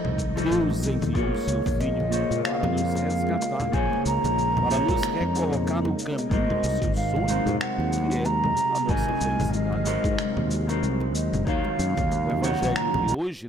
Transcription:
Already playing: string machine D#3 A3 D#4, clean electric guitar F3 F4 A4 C5 D#5, flute D#5
0.05 fretless electric bass C2, low conga
0.18 kick, high conga, cabasa
0.35 clean electric guitar F3 F4 A4 C5 D#5, high bongo, cabasa
0.51 fretless electric bass A1, cabasa
0.70 high bongo, high conga
0.83 fretless electric bass C2, cabasa
1.01 fretless electric bass D#2, low conga, cabasa
1.13 fretless electric bass A#1, string machine C#3 G#3 A#3 F4, clean electric guitar A#3 F4 G#4 A#4 C#5, flute C#5, kick, cabasa
1.34 high bongo, high conga
1.47 fretless electric bass C#2, cabasa
1.66 fretless electric bass A#1, kick, low conga, cabasa
1.80 flute D#5, high bongo, high conga, cabasa
2.00 low conga
2.11 clean electric guitar A#3 F4 G#4 C5 C#5, high bongo, cabasa
2.31 fretless electric bass A#2, high conga, cabasa
2.44 flute F5, finger snap, cabasa
2.63 fretless electric bass F2, high bongo, low conga
2.77 high conga, cabasa
2.95 high bongo, cabasa
3.10 cabasa
3.29 high conga
3.42 high bongo, cabasa
3.60 low conga, cabasa
3.72 fretless electric bass A#1, clean electric guitar A#3 F4 G#4 C5 C#5, string machine D#4, flute G#5, kick, high bongo, cabasa
3.93 high conga
4.06 fretless electric bass C#2, flute A#5, cabasa
4.24 fretless electric bass A#1, high bongo, low conga, cabasa
4.38 high conga, cabasa
4.57 high bongo, low conga
4.69 clean electric guitar A#3 F4 G#4 C5 C#5, cabasa
4.89 fretless electric bass A#2, kick, high conga, cabasa
5.03 finger snap, high bongo, cabasa
5.21 fretless electric bass F2
5.35 high bongo, high conga, cabasa
5.53 low conga, cabasa
5.67 cabasa
5.85 high bongo, high conga
5.99 cabasa
6.18 high bongo, cabasa
6.30 fretless electric bass G#1, string machine C3 F#3 G#3, clean electric guitar G#3 D#4 F#4 A#4 C5, flute D#5, kick, cabasa
6.50 high conga, low conga
6.64 fretless electric bass C2, high bongo, cabasa
6.82 fretless electric bass G#1, kick, low conga, cabasa
6.96 flute F5, high bongo, high conga, cabasa
7.16 low conga
7.27 clean electric guitar G#3 D#4 F#4 A#4 C5, cabasa
7.46 fretless electric bass G#2, high bongo, high conga, low conga, cabasa
7.61 flute F#5, finger snap, cabasa
7.78 fretless electric bass D#2, high bongo
7.93 high conga, cabasa
8.11 cabasa
8.25 flute A#5, high bongo, cabasa
8.44 high conga, low conga
8.57 high bongo, cabasa
8.75 cabasa
8.87 fretless electric bass G#1, clean electric guitar G#3 D#4 F#4 A#4 D#5, string machine F5, flute G#5, kick, cabasa
9.08 high bongo, high conga
9.21 fretless electric bass C2, cabasa
9.40 fretless electric bass G#1, high bongo, low conga, cabasa
9.53 flute D#5, high conga, cabasa
9.73 low conga
9.84 clean electric guitar G#3 D#4 F#4 A#4 C5, high bongo, cabasa
10.04 fretless electric bass G#2, kick, high conga, cabasa
10.18 finger snap, high bongo, cabasa
10.37 fretless electric bass D#2, low conga
10.51 high conga, cabasa
10.67 clean electric guitar G#3 D#4 F#4 A#4 C5, high bongo, cabasa
10.83 fretless electric bass C2, cabasa
11.00 high bongo, high conga
11.15 fretless electric bass D#2, flute D#5, cabasa
11.33 fretless electric bass F#1, low conga, cabasa
11.45 fretless electric bass D#2, string machine C#3 A#3 D#4, clean electric guitar D#3 D#4 F#4 C#5 F5, flute F5, kick, cabasa
11.64 high bongo, high conga
11.79 fretless electric bass F#2, cabasa
11.97 fretless electric bass D#2, kick, low conga, cabasa
12.11 high bongo, high conga, cabasa
12.30 low conga
12.41 clean electric guitar D#3 D#4 F#4 C#5 F#5, flute F#5, high bongo, cabasa
12.62 fretless electric bass A#1, high conga, cabasa
12.76 flute A#5, finger snap, cabasa
12.94 fretless electric bass A#1, high bongo, low conga
13.08 high conga, cabasa

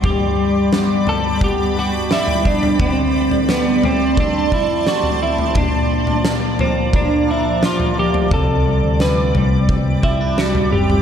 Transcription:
Already playing: clean electric guitar G3 C4 D4, ambient pad G3 D5
0.03 clean electric guitar G2 G4, ambient pad B5 D6, kick, floor tom
0.38 clean electric guitar G3
0.72 clean electric guitar B3, snare
1.07 clean electric guitar G3 A4, floor tom
1.41 clean electric guitar B3 G4, kick, floor tom
1.76 clean electric guitar D4 F#4
2.10 clean electric guitar G3 E4, snare
2.27 floor tom
2.45 clean electric guitar B3 D4, kick
2.63 floor tom
2.79 clean electric guitar D3 C4, ambient pad A5 C6, kick, floor tom
3.14 clean electric guitar A3
3.31 floor tom
3.49 clean electric guitar B3, snare
3.83 clean electric guitar A3 C4, floor tom
4.17 clean electric guitar C4 D4, kick, floor tom
4.52 clean electric guitar E4, kick
4.87 clean electric guitar A3 F#4, snare
5.03 floor tom
5.22 clean electric guitar C4 E4
5.38 floor tom
5.55 clean electric guitar A#2 D4, ambient pad F3 A#5 D6, kick, floor tom
5.90 clean electric guitar F3
6.07 floor tom
6.25 clean electric guitar A#3, snare
6.59 clean electric guitar F3 C4, floor tom
6.93 clean electric guitar A#3 D4, kick, floor tom
7.28 clean electric guitar D4 E4
7.63 clean electric guitar F3 F4, snare
7.80 floor tom
7.97 clean electric guitar A#3 G4
8.14 floor tom
8.31 picked electric bass C2, clean electric guitar C3 A4, ambient pad G3, kick, floor tom
8.66 clean electric guitar G3
8.83 picked electric bass D2
9.00 clean electric guitar C4 B4, snare
9.35 picked electric bass C2, clean electric guitar G3, floor tom
9.69 picked electric bass C2, clean electric guitar C4, kick, floor tom
10.03 clean electric guitar C4 E4, kick
10.21 clean electric guitar D4
10.38 clean electric guitar G3 F#4, snare
10.55 floor tom
10.72 picked electric bass F#1, clean electric guitar C4 G4
10.90 floor tom

